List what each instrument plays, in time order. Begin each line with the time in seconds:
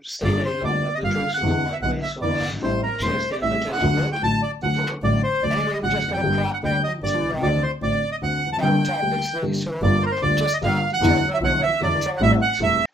0.22 double bass G1, upright piano G1 G2 D3 G3 A#3 F4, bandoneon D5
0.45 bandoneon C5
0.62 double bass D2, upright piano D2 D3 G3 A#3 F4, bandoneon D5
0.95 bandoneon D#5
1.02 double bass G1, upright piano G1 G2 D3 G3 A#3 F4, bandoneon F5
1.34 bandoneon F#5
1.42 double bass E2, upright piano E2 D3 E3 G#3 B3 E4
1.73 bandoneon E5
1.81 double bass B1, upright piano B1 B2 D3 G#3 B3 E4, bandoneon F#5
2.03 bandoneon E5
2.21 double bass E2, upright piano E2 D3 E3 G#3 B3 E4, bandoneon D5
2.41 double bass G1
2.48 upright piano F#1
2.53 upright piano G1
2.57 upright piano G#1, double bass A1
2.62 upright piano A1 A2 C3 G3 A3 E4, bandoneon C5
2.83 bandoneon A#4
3.01 double bass E1, upright piano E1 E2 C3 G3 A3 E4, bandoneon C5
3.32 bandoneon D5
3.41 double bass A1, upright piano A1 A2 C3 G3 A3 E4, bandoneon E5
3.72 bandoneon F#5
3.82 double bass D2, upright piano D2 D3 F#3 A3 F#4
4.13 bandoneon G5
4.22 double bass A1, upright piano A1 A2 D3 F#3 A3 F#4, bandoneon A5
4.43 bandoneon D5
4.62 double bass D2, upright piano D2 D3 F#3 A3 F#4, bandoneon F#5
5.02 double bass A1, upright piano A1 A2 D3 F#3 A3 F#4, bandoneon D5
5.23 bandoneon C5
5.42 double bass D2, upright piano D2 D3 F#3 A3 F#4, bandoneon D5
5.74 bandoneon D#5
5.82 double bass A1, upright piano A1 A2 D3 F#3 A3 F#4, bandoneon F#5
6.03 double bass F1
6.08 upright piano E2
6.13 upright piano F2, bandoneon G5
6.17 upright piano F#2
6.23 double bass G1, upright piano G1 G2 D3 G3 A#3 G4
6.54 bandoneon F#5
6.63 double bass D2, upright piano D2 D3 G3 A#3 G4, bandoneon G5
6.84 bandoneon D#5
7.03 double bass G1, upright piano G1 G2 D3 G3 A#3 G4, bandoneon D5
7.23 double bass C2
7.28 upright piano B1
7.32 upright piano C2
7.37 upright piano C#2
7.42 upright piano D2 D3 A3 C4 F#4, double bass D2, bandoneon D5
7.63 bandoneon C5
7.81 upright piano A1 A2 D3 A3 C4 F#4, double bass A1, bandoneon D5
8.12 bandoneon D#5
8.22 double bass D2, upright piano D2 D3 A3 C4 F#4, bandoneon F#5
8.46 upright piano E2
8.52 upright piano F2, bandoneon A5
8.57 upright piano F#2
8.62 upright piano G1 G2 D3 G3 A#3 G4, bandoneon G5
9.02 upright piano D2 D3 G3 A#3 G4
9.42 upright piano G1 G2 D3 G3 A#3 G4
9.82 double bass G1, upright piano G1 G2 D3 G3 A#3 F4, bandoneon D5
10.03 bandoneon A#4 C5
10.11 bandoneon C5
10.22 double bass D2, upright piano D2 D3 G3 A#3 F4, bandoneon D5
10.53 bandoneon D#5
10.61 double bass G1, upright piano G1 G2 D3 G3 A#3 F4, bandoneon F5
10.93 bandoneon F#5
11.01 double bass E2, upright piano E2 D3 E3 G#3 B3 E4
11.34 bandoneon E5
11.41 upright piano B1 B2 D3 G#3 B3 E4, double bass B1, bandoneon F#5
11.63 bandoneon E5
11.80 upright piano E2 D3 E3 G#3 B3 E4, double bass E2, bandoneon D5
12.18 upright piano A1 A2 C3 G3 A3 E4, double bass A1, bandoneon F#5
12.23 bandoneon E5
12.42 bandoneon F#5
12.60 upright piano E1 E2 C3 G3 A3 E4, double bass E1, bandoneon E5